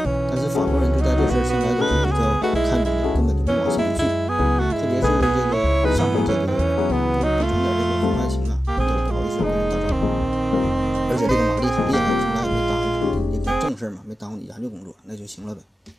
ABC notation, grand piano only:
X:1
M:4/4
L:1/8
Q:"Swing" 1/4=192
K:F#dor
V:1 name="Grand piano"
z3 [CFGA]3 z [E,A,DF] | z3 [CFGA]3 z [A,DGB] | z3 [CFGA]3 z [F,B,EG] | z4 [F,B,EG] z3 |
[A,DGB] z4 [F,B,EG] z [F,B,EG] | z3 [F,B,EG]3 z2 | z3 [=G,=C=FA]3 z2 | [K:Bbdor] z4 [F,B,EA]3 z |
[F,B,EA] z2 [G,CFB] z4 | z3 [F,B,EA]2 [G,CFB] z2 | z3 [E,A,DG]3 z2 |]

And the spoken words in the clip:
但是法国人对待这事儿向来都是比较开明的，根本就没往心里去。特别是这个上层阶级的人，你不不整点这个婚外情啊，你都不好意思跟人打招呼。而且这个玛丽很厉害，从来也没耽误他那个正事儿嘛，没耽误你研究工作，那就行了呗。